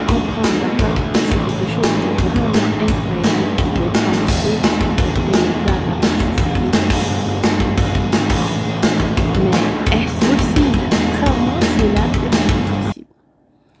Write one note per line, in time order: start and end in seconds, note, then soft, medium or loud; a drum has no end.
0.08 0.24 D2 loud
0.08 kick loud
0.08 crash medium
0.28 0.43 D2 loud
0.43 0.60 D2 loud
0.43 snare loud
0.43 crash medium
0.62 0.77 B2 loud
0.79 0.95 A1 medium
0.79 kick loud
0.79 crash medium
0.96 1.12 D2 medium
0.96 kick medium
1.14 1.30 D3 loud
1.14 snare loud
1.14 crash medium
1.31 1.47 A1 medium
1.31 kick loud
1.49 1.65 A1 medium
1.49 crash medium
1.67 1.82 A1 loud
1.83 1.99 A1 loud
1.83 snare loud
1.83 crash medium
2.03 2.18 G2 loud
2.18 2.34 E1 medium
2.18 kick loud
2.18 crash medium
2.36 2.52 A1 loud
2.36 kick medium
2.53 2.70 A2 loud
2.53 snare loud
2.53 crash medium
2.72 2.87 A1 medium
2.88 3.04 A1 loud
2.88 kick loud
2.88 crash medium
3.06 3.22 A1 loud
3.23 3.40 A1 medium
3.23 snare loud
3.23 crash medium
3.41 3.57 G2 medium
3.58 3.74 E1 medium
3.58 kick loud
3.58 crash medium
3.76 3.92 A1 loud
3.76 kick medium
3.93 4.09 A2 medium
3.93 snare loud
3.93 crash medium
4.10 4.26 A1 medium
4.10 snare medium
4.28 4.43 E1 loud
4.28 kick loud
4.28 crash loud
4.28 crash medium
4.46 4.61 E1 loud
4.63 4.93 E1 medium
4.63 snare loud
4.63 crash medium
4.81 kick medium
4.98 5.13 E1 medium
4.98 kick loud
4.98 crash medium
5.16 5.31 E1 medium
5.16 kick medium
5.33 5.48 E1 loud
5.33 snare loud
5.33 crash medium
5.51 5.66 E1 medium
5.68 5.83 E1 medium
5.68 kick loud
5.68 crash medium
5.87 6.01 E1 loud
6.02 6.34 E1 loud
6.02 snare loud
6.02 crash medium
6.20 kick medium
6.38 6.53 E1 medium
6.38 kick loud
6.38 crash medium
6.55 6.71 E1 loud
6.55 kick medium
6.73 6.88 F#1 loud
6.73 snare loud
6.73 crash medium
6.90 7.05 G1 medium
6.90 kick loud
6.90 crash loud
7.08 7.23 G1 loud
7.08 crash medium
7.26 7.41 G1 loud
7.43 7.73 G1 medium
7.43 snare loud
7.43 crash medium
7.60 kick medium
7.78 7.93 G1 medium
7.78 kick loud
7.78 crash medium
7.95 8.10 G1 loud
7.95 kick medium
8.12 8.28 G#1 loud
8.12 snare loud
8.12 crash medium
8.29 8.45 A1 loud
8.29 kick loud
8.29 crash loud
8.48 8.64 A1 loud
8.48 crash medium
8.67 8.81 A1 medium
8.82 9.13 A1 loud
8.82 snare loud
8.82 crash medium
9.00 kick medium
9.17 9.32 A1 loud
9.17 kick loud
9.17 crash medium
9.35 9.50 A1 loud
9.35 kick medium
9.52 9.68 A1 medium
9.52 snare loud
9.52 crash medium
9.70 9.85 D2 medium
9.86 10.02 E1 loud
9.86 kick loud
9.86 crash medium
10.06 10.20 E1 medium
10.21 10.52 E1 loud
10.21 snare loud
10.21 crash medium
10.39 kick medium
10.56 10.72 E1 medium
10.56 kick loud
10.56 crash medium
10.74 10.89 E1 loud
10.74 kick medium
10.91 11.08 E1 loud
10.91 snare loud
10.91 crash medium
11.10 11.25 E1 loud
11.26 11.42 E1 medium
11.26 kick loud
11.26 crash medium
11.45 11.60 E1 loud
11.61 11.92 E1 loud
11.61 snare loud
11.61 crash medium
11.79 kick loud
11.97 12.12 E1 loud
11.97 kick loud
11.97 crash medium
12.14 12.29 E1 medium
12.14 kick medium
12.31 12.46 E1 loud
12.31 snare loud
12.31 crash medium
12.49 12.64 G1 medium
12.49 kick loud
12.66 12.81 G1 loud
12.66 crash medium
12.84 12.92 G1 loud